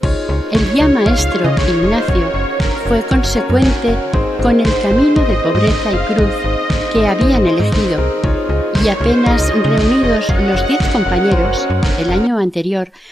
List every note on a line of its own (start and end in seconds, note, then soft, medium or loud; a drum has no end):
0.03 0.15 C#2 loud
0.03 0.25 D#4 loud
0.03 0.25 F4 medium
0.03 0.25 G#4 medium
0.03 0.25 C#5 loud
0.03 kick loud
0.03 crash medium
0.29 0.40 C#2 loud
0.29 0.51 D#4 medium
0.29 0.51 F4 medium
0.29 0.51 G#4 medium
0.29 0.51 C#5 medium
0.55 0.66 C#2 loud
0.55 0.77 D#4 medium
0.55 0.77 F4 medium
0.55 0.77 G#4 medium
0.55 0.77 C#5 medium
0.55 1.08 C#5 loud
0.55 kick loud
0.55 snare loud
0.80 0.92 C#2 loud
0.80 1.02 D#4 medium
0.80 1.02 F4 medium
0.80 1.02 G#4 medium
0.80 1.02 C#5 medium
1.06 1.28 D#4 medium
1.06 1.28 F4 medium
1.06 1.28 G#4 medium
1.06 1.28 C#5 loud
1.06 1.44 F5 loud
1.06 kick loud
1.19 1.30 C#2 medium
1.32 1.54 D#4 medium
1.32 1.54 F4 medium
1.32 1.54 G#4 medium
1.32 1.54 C#5 medium
1.44 1.56 C#3 loud
1.44 1.59 D#5 medium
1.57 1.69 C#2 medium
1.57 1.79 D#4 medium
1.57 1.79 F4 medium
1.57 1.79 G#4 medium
1.57 1.97 C#5 medium
1.57 1.79 C#5 medium
1.57 kick loud
1.57 snare loud
1.83 1.94 F1 medium
1.83 2.05 D#4 medium
1.83 2.05 F4 medium
1.83 2.05 G#4 medium
1.83 2.05 D#5 medium
1.96 2.10 C5 medium
2.08 2.20 F#1 loud
2.08 2.31 C#4 medium
2.08 2.31 F#4 medium
2.08 2.31 A#4 medium
2.08 2.61 C#5 loud
2.08 2.31 C#5 loud
2.08 kick loud
2.34 2.45 F#1 medium
2.34 2.56 C#4 medium
2.34 2.56 F#4 medium
2.34 2.56 A#4 medium
2.34 2.56 C#5 medium
2.60 2.71 F#1 loud
2.60 2.82 C#4 medium
2.60 2.82 F#4 medium
2.60 3.11 A#4 medium
2.60 2.82 A#4 medium
2.60 2.82 C#5 medium
2.60 kick loud
2.60 snare loud
2.85 2.97 F#1 loud
2.85 3.08 C#4 medium
2.85 3.08 F#4 medium
2.85 3.08 A#4 medium
2.85 3.08 C#5 medium
3.11 3.33 C#4 medium
3.11 3.33 F#4 medium
3.11 3.33 A#4 medium
3.11 3.33 C#5 loud
3.11 kick loud
3.24 3.35 F#1 medium
3.37 3.59 C#4 medium
3.37 3.59 F#4 medium
3.37 3.59 A#4 medium
3.37 3.59 C#5 medium
3.50 3.61 F#2 medium
3.62 3.74 F#1 loud
3.62 3.84 C#4 medium
3.62 3.84 F#4 medium
3.62 3.84 A#4 medium
3.62 3.84 C#5 loud
3.62 3.94 G#5 medium
3.62 kick loud
3.62 snare loud
3.88 3.99 F#1 medium
3.88 4.10 C#4 medium
3.88 4.10 F#4 medium
3.88 4.10 A#4 medium
3.88 4.10 C#5 medium
3.97 4.12 F#5 medium
4.13 4.25 G#1 loud
4.13 4.36 C4 loud
4.13 4.36 D#4 loud
4.13 4.36 G#4 loud
4.13 4.36 C5 loud
4.13 kick loud
4.39 4.51 G#1 loud
4.39 4.61 C4 medium
4.39 4.61 D#4 medium
4.39 4.61 G#4 medium
4.39 4.61 C5 loud
4.65 4.76 G#1 medium
4.65 4.87 C4 medium
4.65 4.87 D#4 medium
4.65 4.87 G#4 medium
4.65 4.87 C5 medium
4.65 5.13 C5 medium
4.65 kick loud
4.65 snare loud
4.90 5.02 G#1 medium
4.90 5.13 C4 medium
4.90 5.13 D#4 medium
4.90 5.13 G#4 medium
4.90 5.13 C5 medium
5.16 5.38 C4 medium
5.16 5.38 D#4 medium
5.16 5.38 G#4 medium
5.16 5.38 C5 loud
5.16 5.52 D#5 loud
5.16 kick loud
5.29 5.40 G#1 medium
5.42 5.64 C4 medium
5.42 5.64 D#4 medium
5.42 5.64 G#4 medium
5.42 5.64 C5 medium
5.55 5.66 G#2 loud
5.55 5.95 D#5 loud
5.67 5.79 G#1 loud
5.67 5.90 C4 medium
5.67 5.90 D#4 medium
5.67 5.90 G#4 medium
5.67 5.90 C5 medium
5.67 kick loud
5.67 snare loud
5.93 6.04 F#1 medium
5.93 6.15 C4 medium
5.93 6.15 D#4 medium
5.93 6.15 G#4 medium
5.93 6.15 C5 medium
5.93 6.18 F5 loud
6.18 6.30 G#1 loud
6.18 6.41 C4 medium
6.18 6.41 D#4 medium
6.18 6.41 G#4 medium
6.18 6.41 D#5 loud
6.18 7.68 D#5 loud
6.18 kick loud
6.44 6.56 G#1 loud
6.44 6.66 C4 medium
6.44 6.66 D#4 medium
6.44 6.66 G#4 medium
6.44 6.66 C5 medium
6.70 6.81 G#1 loud
6.70 6.92 C4 medium
6.70 6.92 D#4 medium
6.70 6.92 G#4 medium
6.70 6.92 C5 medium
6.70 kick loud
6.70 snare loud
6.95 7.07 G#1 loud
6.95 7.18 C4 medium
6.95 7.18 D#4 medium
6.95 7.18 G#4 medium
6.95 7.18 C5 medium
7.21 7.43 C4 loud
7.21 7.43 D#4 loud
7.21 7.43 G#4 loud
7.21 7.43 C5 loud
7.21 kick loud
7.34 7.45 G#1 loud
7.47 7.69 C4 medium
7.47 7.69 D#4 medium
7.47 7.69 G#4 medium
7.47 7.69 C5 medium
7.60 7.71 G#2 loud
7.72 7.84 G#1 medium
7.72 7.95 C4 medium
7.72 7.95 D#4 medium
7.72 7.95 G#4 medium
7.72 7.95 C5 medium
7.72 kick loud
7.72 snare loud
7.98 8.09 C2 medium
7.98 8.20 C4 medium
7.98 8.20 D#4 medium
7.98 8.20 G#4 medium
7.98 8.20 A#4 medium
8.24 8.35 C#2 loud
8.24 8.46 D#4 loud
8.24 8.46 F4 loud
8.24 8.46 G#4 medium
8.24 8.46 C#5 loud
8.24 kick loud
8.49 8.61 C#2 loud
8.49 8.72 D#4 medium
8.49 8.72 F4 medium
8.49 8.72 G#4 medium
8.49 8.72 D#5 medium
8.75 8.86 C#2 loud
8.75 8.97 D#4 medium
8.75 8.97 G#4 medium
8.75 8.97 A#4 medium
8.75 9.10 C#5 medium
8.75 kick loud
8.75 snare loud
9.00 9.12 C#2 loud
9.00 9.23 D#4 medium
9.00 9.23 F4 medium
9.00 9.23 G#4 medium
9.00 9.23 C#5 medium
9.10 9.28 C5 medium
9.26 9.49 D#4 loud
9.26 9.49 F4 medium
9.26 9.49 G#4 medium
9.26 9.49 A#4 loud
9.26 9.64 D#5 medium
9.26 kick loud
9.39 9.50 C#2 medium
9.52 9.74 D#4 medium
9.52 9.74 F4 medium
9.52 9.74 G#4 medium
9.52 9.74 C#5 medium
9.65 9.76 C#3 medium
9.65 10.01 D#5 loud
9.78 9.89 C#2 medium
9.78 10.00 D#4 medium
9.78 10.00 F4 medium
9.78 10.00 G#4 medium
9.78 10.00 C#5 medium
9.78 kick loud
9.78 snare loud
10.03 10.15 F1 loud
10.03 10.25 D#4 medium
10.03 10.25 F4 medium
10.03 10.25 G#4 medium
10.03 10.25 C#5 medium
10.03 10.15 D#5 medium
10.29 10.40 F#1 loud
10.29 10.51 C#4 medium
10.29 10.51 F#4 medium
10.29 10.51 A#4 medium
10.29 10.51 C#5 loud
10.29 11.79 F#5 loud
10.29 kick loud
10.54 10.66 F#1 medium
10.54 10.77 C#4 medium
10.54 10.77 F#4 medium
10.54 10.77 A#4 medium
10.54 10.77 C#5 medium
10.80 10.92 F#1 loud
10.80 11.02 C#4 medium
10.80 11.02 F#4 medium
10.80 11.02 A#4 medium
10.80 11.02 C#5 medium
10.80 kick loud
10.80 snare loud
11.06 11.17 F#1 medium
11.06 11.28 C#4 medium
11.06 11.28 F#4 medium
11.06 11.28 A#4 medium
11.06 11.28 C#5 medium
11.31 11.54 C#4 loud
11.31 11.54 F#4 loud
11.31 11.54 A#4 loud
11.31 11.54 C5 loud
11.31 kick loud
11.44 11.56 F#1 loud
11.57 11.79 C#4 medium
11.57 11.79 F#4 medium
11.57 11.79 A#4 medium
11.57 11.79 C#5 medium
11.70 11.81 F#2 loud
11.83 11.94 F#1 loud
11.83 12.05 C#4 medium
11.83 12.05 F#4 medium
11.83 12.05 A#4 medium
11.83 12.05 C#5 loud
11.83 12.27 A#5 medium
11.83 kick loud
11.83 snare loud
12.08 12.20 F1 medium
12.08 12.27 C#4 medium
12.08 12.27 F#4 medium
12.08 12.27 A#4 medium
12.08 12.27 C#5 medium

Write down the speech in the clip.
El ya maestro Ignacio fue consecuente con el camino de pobreza y cruz que habían elegido, y apenas reunidos los diez compañeros, el año anterior